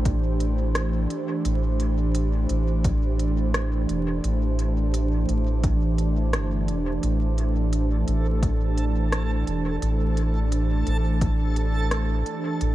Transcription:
Already playing: sub bass A1, analog synth pad E3 A3 D4 G4 C5
0.05 kick, closed hi-hat
0.40 closed hi-hat
0.75 cross-stick, closed hi-hat
1.10 closed hi-hat
1.45 sub bass A1, closed hi-hat
1.80 closed hi-hat
2.15 closed hi-hat
2.49 sub bass A1, closed hi-hat
2.84 kick, closed hi-hat
3.19 closed hi-hat
3.54 cross-stick, closed hi-hat
3.89 sub bass E1, closed hi-hat
4.24 sub bass A1, closed hi-hat
4.59 closed hi-hat
4.94 closed hi-hat
5.29 sub bass A1, closed hi-hat
5.64 kick, closed hi-hat
5.98 closed hi-hat
6.33 sub bass G1, cross-stick, closed hi-hat
6.68 sub bass E1, closed hi-hat
7.03 sub bass A1, synth texture A4, closed hi-hat
7.38 closed hi-hat
7.73 closed hi-hat
8.08 sub bass A1, closed hi-hat
8.43 kick, closed hi-hat
8.77 closed hi-hat
9.12 cross-stick, closed hi-hat
9.47 sub bass E1, closed hi-hat
9.82 sub bass A1, closed hi-hat
10.17 closed hi-hat
10.52 closed hi-hat
10.87 sub bass A1, closed hi-hat
11.21 kick, closed hi-hat
11.56 closed hi-hat
11.91 cross-stick, closed hi-hat
12.26 closed hi-hat
12.61 sub bass A1, closed hi-hat

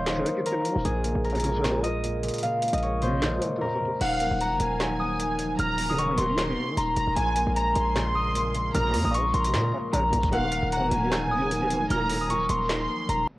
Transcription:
Already playing: 808-style bass D#1, grand piano D#3 A#3, analog synth pad D#3 F#3 A#4 F5, harp A#4 C5 D#5 F5
0.06 grand piano D#3, finger snap, snare, closed hi-hat
0.26 grand piano A#3, closed hi-hat
0.46 grand piano D#3, harp A#4, closed hi-hat
0.65 grand piano D#3, closed hi-hat
0.76 808-style bass D#1
0.85 808-style bass A#1, grand piano A#2, analog synth pad C#3 G#3 F4 A#4, harp G#4, closed hi-hat
1.04 grand piano A#3, closed hi-hat
1.15 808-style bass A#1
1.25 harp A#4, closed hi-hat
1.30 closed hi-hat
1.35 closed hi-hat
1.40 closed hi-hat
1.44 grand piano A#3, closed hi-hat
1.64 grand piano A#2, finger snap, snare, closed hi-hat
1.83 grand piano A#3, harp D#5, closed hi-hat
2.03 grand piano A#2, closed hi-hat
2.23 grand piano A#2, closed hi-hat
2.29 closed hi-hat
2.34 closed hi-hat
2.38 closed hi-hat
2.43 grand piano A#2, harp F5, closed hi-hat
2.62 grand piano A#3, closed hi-hat, open hi-hat
2.68 closed hi-hat
2.73 808-style bass A#1, harp D#5, closed hi-hat
2.78 closed hi-hat
2.83 harp C#5, closed hi-hat
3.02 grand piano A#3, harp C5, closed hi-hat
3.22 grand piano A#2, finger snap, snare, closed hi-hat
3.42 grand piano A#3, closed hi-hat
3.61 grand piano A#2, harp A#4
3.81 grand piano A#2
4.01 808-style bass D#1, analog synth pad D#3 F3 F#3 A#4, grand piano D#3, violin section F5, harp F#5, closed hi-hat, crash
4.20 grand piano A#3, closed hi-hat
4.31 808-style bass D#1
4.40 violin section F#5, harp A#5, closed hi-hat
4.51 808-style bass F#1
4.60 808-style bass D#1, grand piano A#3, violin section G#5, closed hi-hat
4.80 grand piano D#3, finger snap, snare, closed hi-hat
4.99 grand piano A#3, harp D#6
5.19 grand piano D#3, closed hi-hat
5.39 grand piano D#3, closed hi-hat
5.59 808-style bass D#1, grand piano D#3, violin section A#5, harp F6, closed hi-hat
5.78 grand piano A#3, open hi-hat
5.89 harp D#6
5.98 harp C#6, closed hi-hat
6.18 808-style bass D#1, grand piano A#3, harp C6, closed hi-hat
6.38 grand piano D#3, violin section C6, finger snap, snare, closed hi-hat
6.57 grand piano A#3
6.77 808-style bass D#1, grand piano D#3, harp A#5, closed hi-hat
6.97 808-style bass D#1, grand piano D#3, violin section A#5, closed hi-hat
7.07 808-style bass D#1
7.16 808-style bass A#1, grand piano A#2, analog synth pad C#3 F3 G#3, harp G#5, violin section G#5, closed hi-hat
7.36 grand piano A#3, closed hi-hat
7.47 808-style bass A#1
7.56 violin section A#5, harp A#5, closed hi-hat
7.76 808-style bass A#1, grand piano A#3, violin section C6, closed hi-hat
7.95 grand piano A#2, finger snap, snare, closed hi-hat
8.15 grand piano A#3, harp D#6
8.35 grand piano A#2, closed hi-hat
8.55 grand piano A#2, closed hi-hat
8.75 808-style bass A#1, grand piano A#2, violin section A#5, harp F6, closed hi-hat
8.94 808-style bass F2, grand piano A#3, open hi-hat
9.05 808-style bass A#1, harp D#6
9.14 harp C#6, closed hi-hat
9.34 808-style bass A#1, grand piano A#3, harp C6, closed hi-hat
9.44 closed hi-hat
9.54 808-style bass A#2, grand piano A#2, finger snap, snare, closed hi-hat
9.73 grand piano A#3
9.93 808-style bass A#1, grand piano A#2, harp A#5, closed hi-hat
10.13 808-style bass A#1, grand piano A#2, closed hi-hat
10.23 kick, closed hi-hat
10.32 808-style bass D#1, grand piano D#3, analog synth pad D#3 F#3, violin section F5, harp F#5, closed hi-hat
10.52 grand piano A#3, closed hi-hat
10.63 808-style bass D#1
10.72 violin section F#5, harp A#5, closed hi-hat
10.82 808-style bass F#1
10.91 808-style bass D#1, grand piano A#3, violin section G#5, closed hi-hat
11.12 grand piano D#3, finger snap, snare, closed hi-hat
11.31 grand piano A#3, harp D#6
11.51 grand piano D#3, closed hi-hat
11.70 grand piano D#3, closed hi-hat
11.90 808-style bass D#1, grand piano D#3, violin section A#5, harp F6, closed hi-hat
12.10 grand piano A#3, open hi-hat
12.21 harp D#6
12.30 harp C#6, closed hi-hat
12.49 808-style bass D#1, grand piano A#3, harp C6, closed hi-hat
12.69 grand piano D#3, violin section C6, finger snap, snare, closed hi-hat
12.89 grand piano A#3
13.09 808-style bass D#1, grand piano D#3, harp A#5, closed hi-hat

